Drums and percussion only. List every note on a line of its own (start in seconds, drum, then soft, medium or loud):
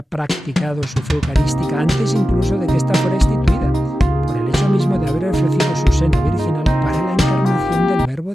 0.29 snare medium
0.56 high tom medium
0.83 mid tom medium
0.96 mid tom medium
1.10 floor tom medium
1.23 floor tom medium
1.36 kick loud
1.36 closed hi-hat medium
1.62 closed hi-hat medium
1.89 snare medium
1.89 closed hi-hat medium
2.15 closed hi-hat medium
2.42 closed hi-hat medium
2.68 closed hi-hat medium
2.94 snare medium
2.94 closed hi-hat medium
3.21 kick medium
3.21 closed hi-hat medium
3.48 kick loud
3.48 closed hi-hat medium
3.74 closed hi-hat medium
4.00 kick medium
4.00 closed hi-hat medium
4.27 closed hi-hat medium
4.54 snare medium
4.54 closed hi-hat medium
4.81 closed hi-hat medium
5.07 closed hi-hat medium
5.34 snare soft
5.34 closed hi-hat medium
5.60 snare medium
5.60 closed hi-hat medium
5.87 kick medium
5.87 closed hi-hat medium
6.13 kick medium
6.13 closed hi-hat medium
6.39 closed hi-hat medium
6.66 kick medium
6.66 closed hi-hat medium
6.93 snare soft
6.93 closed hi-hat medium
7.19 snare loud
7.19 closed hi-hat medium
7.46 closed hi-hat medium
7.72 closed hi-hat medium
7.99 closed hi-hat medium